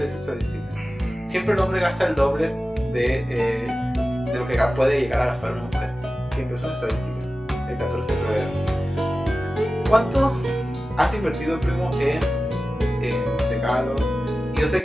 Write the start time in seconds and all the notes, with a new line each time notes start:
Already playing: F#1 F#2 F#3 B3 F#4 B4
0.11 B4
0.41 G#1 B3, kick
0.70 G#1 B4
0.99 A1 A2, kick
1.30 C#4
1.46 A1
1.58 A1 A4, kick
1.88 E4
2.17 A1 A3, kick
2.47 A4
2.76 B1 C#4, kick
3.06 B1 B2, kick
3.35 B2 A5
3.65 B3 F#5
3.82 B1
3.95 B1 F#4 E5, kick
4.25 C#4 D#5
4.54 B1 F#3, kick
4.84 F#4
5.05 C#5
5.13 B1 B3, kick
5.42 A1 F#4
5.72 B1 B2 F#5, kick
6.02 B3 D#5
6.18 B1
6.31 B1 F#4, kick, clap
6.62 C#4 D#5
6.90 B1 F#3, kick, clap
7.21 F#4
7.49 C#2 B3 F#4, kick, clap
7.79 E1 F#4 B4
8.08 F#1 F#2 C#3 F#3 A#3 E4 G#4 A#4, kick, crash
8.37 C#4 F#4, tambourine
8.54 F#1 C#5
8.67 F#1 A#3 F#4, kick, clap
8.97 C#4 E4 A#4, tambourine
9.26 F#1 D#4 F#4, kick
9.56 A#3 G#4 A#4, tambourine
9.85 A#1 C#4 A#4, kick, clap
9.99 G#4
10.15 B1 B2 D#3 F#4 B4, kick, tambourine
10.44 B2 A#4
10.74 D#4, tambourine
10.90 B1 B4
11.03 B1 A#3, kick, clap
11.33 D#4 A#4, tambourine
11.62 B1 F#4, kick
11.92 A#3 G#4, tambourine
12.21 B1 D#4 A#4 C#5, kick, clap
12.50 A#1 F#4 B4, tambourine
12.80 B1 B2 G#3 D#4 G#4 B4, kick
13.10 D#4 B4, tambourine
13.25 B1 C#5
13.39 B1 A#3 C#5, kick, clap
13.69 D#4 B4, tambourine
13.98 B1 G#4 B4, kick
14.27 G#4, tambourine
14.56 C#2 D#4 A#4, kick, clap